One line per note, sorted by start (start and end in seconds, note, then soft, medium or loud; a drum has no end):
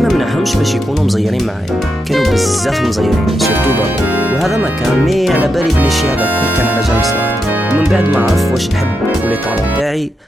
0.00 0.51 G#3 medium
0.00 0.51 A#3 medium
0.00 0.52 C4 medium
0.00 0.52 C#4 medium
0.00 0.52 F4 medium
0.08 0.52 A#2 medium
0.08 0.96 C#3 loud
0.08 0.96 G#3 loud
0.08 0.96 A#3 medium
0.08 0.96 F4 loud
0.08 ride medium
0.53 0.95 G#2 medium
0.53 0.80 G#3 medium
0.53 0.80 A#3 medium
0.53 0.80 C4 medium
0.53 0.80 C#4 medium
0.53 0.80 F4 medium
0.53 hi-hat pedal medium
0.53 ride medium
0.82 ride medium
0.97 1.39 G2 medium
0.97 ride medium
1.25 snare soft
1.39 1.82 F2 loud
1.39 hi-hat pedal medium
1.39 ride medium
1.68 1.82 F#3 medium
1.68 1.82 A#3 medium
1.68 1.82 C4 medium
1.68 1.82 D#4 medium
1.68 1.83 F#4 medium
1.68 ride medium
1.82 2.25 D#2 medium
1.82 2.01 D#3 loud
1.82 2.02 A#3 medium
1.82 2.02 C4 medium
1.82 2.01 F#4 loud
1.82 ride medium
2.11 2.33 C5 loud
2.11 snare medium
2.25 2.68 F#2 medium
2.25 2.52 F#3 medium
2.25 2.52 A#3 medium
2.25 2.52 C4 medium
2.25 2.52 D#4 medium
2.25 2.53 F#4 medium
2.25 hi-hat pedal medium
2.25 ride medium
2.31 2.47 A#4 medium
2.45 2.60 G#4 medium
2.54 ride medium
2.59 2.71 F4 medium
2.69 3.11 F2 medium
2.69 2.88 D#4 medium
2.83 snare medium
2.97 3.11 F3 medium
2.97 3.11 A3 medium
2.97 3.11 C4 medium
2.97 3.11 D#4 medium
2.97 3.12 F#4 medium
2.97 floor tom medium
3.12 3.54 D#2 loud
3.12 3.31 F3 medium
3.12 3.32 A3 medium
3.12 3.32 D#4 medium
3.12 3.31 F4 loud
3.12 hi-hat pedal medium
3.12 high tom medium
3.27 snare medium
3.41 3.94 C4 loud
3.41 3.95 D#4 loud
3.41 3.96 D#4 loud
3.41 3.94 F4 loud
3.41 3.96 G#4 loud
3.41 3.96 C5 loud
3.41 3.95 G5 loud
3.41 snare loud
3.55 3.98 C2 medium
3.55 3.75 F3 loud
3.55 3.76 G#3 medium
3.55 3.75 D#4 medium
3.55 3.76 G4 loud
3.55 kick medium
3.55 crash medium
3.83 snare medium
3.95 4.40 F2 medium
3.95 4.24 F3 medium
3.95 4.39 G#3 medium
3.95 4.24 G#3 medium
3.95 4.38 C4 medium
3.95 4.24 C4 medium
3.95 4.42 D#4 medium
3.95 4.40 F4 medium
3.95 4.41 G#4 medium
3.95 4.41 C5 medium
3.95 4.42 F5 loud
3.95 hi-hat pedal medium
3.95 ride medium
3.99 4.24 D#4 medium
3.99 4.25 G4 medium
4.39 4.84 D#2 medium
4.39 5.08 G#3 medium
4.39 5.08 C4 medium
4.39 5.09 C4 medium
4.39 5.08 D#4 medium
4.39 5.10 G4 medium
4.39 5.09 G#4 medium
4.39 5.09 D#5 medium
4.39 ride medium
4.83 5.11 C#2 medium
4.83 5.09 F3 medium
4.83 5.05 F3 loud
4.83 5.10 G#3 medium
4.83 5.05 G#3 loud
4.83 5.10 C4 medium
4.83 5.10 D#4 medium
4.83 5.04 D#4 loud
4.83 5.10 G4 medium
4.83 5.05 A#4 loud
4.83 hi-hat pedal medium
4.83 ride medium
5.12 muted upright bass stroke soft
5.12 ride medium
5.27 5.55 C2 medium
5.27 6.13 D#3 loud
5.27 5.40 D#3 medium
5.27 5.52 F#3 medium
5.27 5.40 F#3 medium
5.27 6.13 A#3 loud
5.27 5.53 A#3 medium
5.27 6.13 C4 medium
5.27 5.53 C4 medium
5.27 5.41 C4 medium
5.27 5.53 D#4 medium
5.27 6.14 F#4 loud
5.27 5.53 F#4 medium
5.27 ride medium
5.31 5.43 A#3 medium
5.31 5.43 D#4 medium
5.31 5.44 F#4 medium
5.31 5.43 C5 loud
5.57 5.66 A#3 medium
5.57 5.64 C#4 medium
5.57 5.66 D#4 medium
5.57 5.66 G4 medium
5.57 5.65 C#5 medium
5.57 muted upright bass stroke soft
5.70 6.13 D#2 loud
5.70 6.11 F#3 medium
5.70 6.11 A#3 medium
5.70 6.11 D#4 medium
5.70 6.12 A#4 medium
5.70 hi-hat pedal medium
5.70 ride medium
5.74 6.12 C4 medium
5.74 6.12 F#4 loud
5.74 6.13 D#5 loud
5.98 ride medium
6.14 6.55 F2 medium
6.14 6.85 A3 loud
6.14 6.85 C4 loud
6.14 6.86 D#4 loud
6.14 6.83 F4 loud
6.14 6.86 A4 loud
6.14 6.85 C5 loud
6.14 6.86 F5 loud
6.42 snare medium
6.56 6.99 A2 loud
6.56 hi-hat pedal medium
6.56 ride medium
6.84 7.38 G#3 loud
6.84 7.38 C#4 loud
6.84 7.40 C#4 loud
6.84 7.38 F4 loud
6.84 7.39 G#4 loud
6.84 7.40 C5 loud
6.84 7.40 F5 loud
6.84 kick loud
6.84 crash medium
6.99 7.41 A#2 medium
6.99 8.20 C#3 loud
6.99 8.20 A#3 loud
6.99 8.20 C#4 loud
6.99 8.20 G#4 loud
7.42 7.84 G#2 medium
7.42 7.84 F3 medium
7.42 7.83 G#3 medium
7.42 7.83 D#4 medium
7.42 7.84 C5 medium
7.42 7.84 D#5 loud
7.42 hi-hat pedal medium
7.42 ride medium
7.46 7.85 C#4 medium
7.46 7.85 G#4 medium
7.71 ride medium
7.85 8.28 G2 medium
7.85 8.58 F3 medium
7.85 8.57 C#4 medium
7.85 8.59 F4 medium
7.85 8.57 G#4 medium
7.85 8.59 G#4 medium
7.85 8.58 C5 medium
7.85 8.58 C#5 medium
7.85 ride medium
8.13 8.69 G#3 medium
8.13 8.69 A#3 medium
8.13 8.69 C#4 medium
8.13 8.69 F4 medium
8.13 ride medium
8.28 8.70 F2 loud
8.28 hi-hat pedal medium
8.28 ride medium
8.56 ride medium
8.71 8.98 F#2 medium
8.71 8.99 C#3 medium
8.71 8.98 E3 medium
8.71 8.99 G#3 medium
8.71 8.99 A#3 medium
8.71 8.99 C#4 medium
8.71 8.99 E4 medium
8.71 8.99 A#4 loud
8.71 ride medium
8.99 9.13 G#3 medium
8.99 9.13 A#3 medium
8.99 9.14 C4 medium
8.99 9.14 C#4 medium
8.99 9.14 E4 medium
8.99 9.15 E4 medium
8.99 9.14 F#4 medium
8.99 muted upright bass stroke soft
9.03 9.15 G#3 medium
9.03 9.16 C#4 medium
9.03 9.16 C5 medium
9.14 9.41 E2 loud
9.14 9.57 E3 medium
9.14 9.57 A#3 medium
9.14 9.58 C#4 medium
9.14 hi-hat pedal medium
9.14 ride medium
9.19 9.60 A#3 medium
9.19 9.60 E4 medium
9.19 9.60 G#4 medium
9.19 9.60 C#5 loud
9.42 9.53 E3 medium
9.42 9.53 G#3 medium
9.42 9.53 A#3 medium
9.42 9.53 F#4 loud
9.42 muted upright bass stroke soft
9.42 ride medium
9.57 9.82 C2 medium
9.57 9.82 A#3 medium
9.57 9.82 C#4 loud
9.57 9.82 E4 loud
9.57 ride medium
9.61 9.82 C#4 loud
9.61 9.82 G#4 loud
9.61 9.82 A#4 medium
9.61 9.82 E5 loud